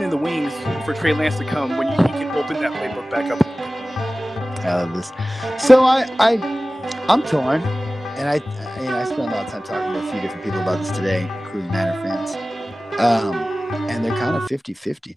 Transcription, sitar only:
0.00 0.24 C#4 medium
0.00 0.23 G4 soft
0.25 0.65 B3 medium
0.45 0.64 G4 soft
0.65 1.06 A3 medium
1.07 1.71 B3 medium
1.28 1.47 G4 soft
1.49 1.68 G4 soft
1.70 1.91 E4 medium
1.91 2.12 D4 loud
2.13 2.32 C#4 medium
2.33 2.51 B3 medium
2.54 2.74 D4 loud
2.74 2.93 G3 medium
2.94 3.12 G4 soft
3.16 3.57 C#4 medium
3.58 3.95 B3 medium
3.99 4.40 A3 medium
4.18 4.36 G4 soft
4.41 4.97 B3 medium
4.59 4.78 G4 soft
4.79 4.98 G4 soft
5.42 5.62 A3 medium
5.63 5.72 C#4 loud
5.72 6.29 B3 medium
6.23 6.41 G4 soft
6.42 6.83 C#4 medium
6.83 7.24 B3 medium
7.04 7.23 G4 soft
7.24 7.65 A3 medium
7.44 7.63 G4 soft
7.65 8.22 B3 medium
8.05 8.24 G4 soft
8.26 8.45 G4 soft
8.67 8.86 G4 soft
8.89 9.09 F#4 loud
9.10 9.29 D4 medium
9.30 9.48 B3 medium
9.50 9.68 G4 soft
9.72 9.91 F#4 medium
9.94 10.11 D4 medium
10.12 10.29 B3 medium
10.30 10.48 G4 soft
10.53 10.72 F#4 loud
10.73 10.92 D4 medium
10.90 11.48 B3 medium
10.90 11.09 G4 soft
11.12 11.30 G4 soft
11.73 11.92 E4 medium
11.93 12.12 E4 medium
12.13 12.32 D4 medium
12.33 12.69 B3 medium
12.52 12.70 G4 soft
12.72 12.90 G4 soft
12.92 13.32 G4 loud
13.32 13.73 F#4 loud
13.72 14.13 D4 medium
13.91 14.10 G4 soft
14.12 14.48 F#4 medium

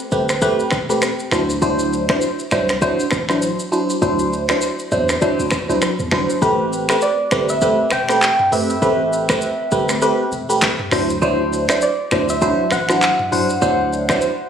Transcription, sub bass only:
0.12 0.52 G1 medium
0.72 1.12 E1 medium
1.32 2.08 D2 loud
2.52 2.92 C2 loud
3.12 3.52 A1 medium
4.02 4.53 D2 loud
4.92 5.17 E2 medium
5.39 5.50 D2 medium
5.69 5.80 C2 medium
5.99 6.10 E2 medium
6.12 6.27 G1 medium
6.42 6.93 A1 loud
7.32 7.72 G1 medium
7.92 8.32 E1 medium
8.82 9.33 A1 loud
9.72 10.12 G1 medium
10.32 10.72 E1 medium
10.92 11.68 D2 loud
12.12 12.52 D2 loud
12.72 13.12 A1 medium
13.62 14.13 D2 loud

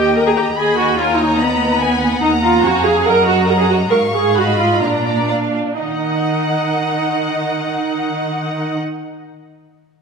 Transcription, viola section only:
0.00 0.16 G4 medium
0.16 0.20 A#4 medium
0.27 0.31 G#4 medium
0.37 0.45 G4 medium
0.58 0.78 G#4 medium
0.78 0.98 F#4 medium
0.99 1.19 F4 medium
1.19 1.40 D#4 medium
1.40 2.22 B3 medium
2.21 2.29 D#4 medium
2.42 2.63 F4 medium
2.63 2.84 F#4 medium
2.84 3.05 G#4 medium
3.05 3.26 A#4 medium
3.26 3.47 F#4 medium
3.47 3.58 A#4 medium
3.58 3.69 G#4 medium
3.69 3.77 F#4 medium
3.90 3.98 A#4 medium
4.13 4.35 G#4 soft
4.35 4.58 F#4 medium
4.58 4.81 F4 soft
4.81 5.78 D4 soft
5.78 8.78 D#4 soft

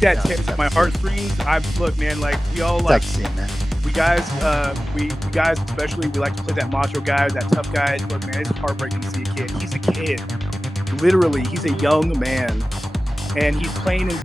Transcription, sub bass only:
0.14 0.25 G1 medium
0.25 0.37 G1 loud
0.37 0.48 G1 medium
0.72 0.83 G1 loud
0.83 0.94 G1 medium
1.07 1.17 G1 medium
1.18 1.29 G1 loud
1.30 1.41 G1 medium
1.64 1.75 G1 loud
1.76 1.87 G1 medium
1.99 2.09 G1 medium
2.10 2.21 G1 loud
2.22 2.33 G1 medium
2.56 2.67 G1 loud
2.68 2.79 G1 medium
2.91 3.02 G1 medium
3.02 3.14 G1 loud
3.14 3.25 G1 medium
3.49 3.60 G1 loud
3.60 3.71 G1 medium
3.83 3.94 G1 medium
3.95 4.06 G1 loud
4.07 4.18 G1 medium
4.41 4.52 G1 loud
4.53 4.64 G1 medium

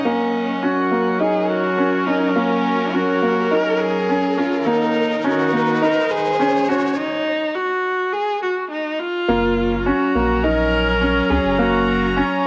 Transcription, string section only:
0.00 1.58 D#5 medium
0.00 6.97 F#5 medium
0.06 4.67 F#3 medium
0.36 5.59 C#4 medium
0.36 6.98 A#4 medium
4.66 6.97 D#3 medium
4.71 6.98 D#4 medium
9.29 12.47 F#3 medium
9.56 12.47 C#4 medium
9.80 12.47 A#5 medium

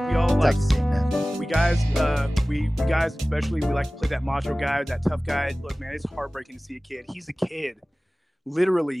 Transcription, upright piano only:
0.28 0.44 D4 medium
0.28 0.44 G4 medium
0.28 0.45 B4 medium
0.28 0.45 D5 medium
0.93 1.01 B4 soft
0.93 1.01 D5 soft
1.12 1.27 D4 medium
1.12 1.28 G4 medium
1.12 1.28 B4 medium
1.12 1.28 D5 loud
1.95 2.11 E4 medium
1.95 2.11 A4 medium
1.95 2.11 C5 medium
1.95 2.11 E5 medium
2.79 2.94 E4 medium
2.79 2.94 A4 medium
2.79 2.94 C5 medium
2.79 2.95 E5 medium
3.62 3.77 F4 medium
3.62 3.77 A4 medium
3.62 3.77 D5 medium
3.62 3.78 F5 loud
4.26 4.34 D5 soft
4.26 4.34 F5 soft
4.45 4.60 F4 medium
4.45 4.61 A4 medium
4.45 4.61 D5 medium
4.45 4.61 F5 medium
5.28 5.44 E4 medium
5.28 5.44 G#4 medium
5.28 5.44 B4 medium
5.28 5.44 E5 medium
6.11 6.27 E4 medium
6.11 6.27 G#4 medium
6.11 6.27 B4 medium
6.11 6.27 E5 medium
6.94 7.10 D4 medium
6.94 7.10 G4 medium
6.94 7.10 B4 medium
6.94 7.11 D5 loud
7.59 7.67 B4 soft
7.59 7.67 D5 soft
7.78 7.93 D4 medium
7.78 7.94 G4 medium
7.78 7.94 B4 medium
7.78 7.94 D5 medium

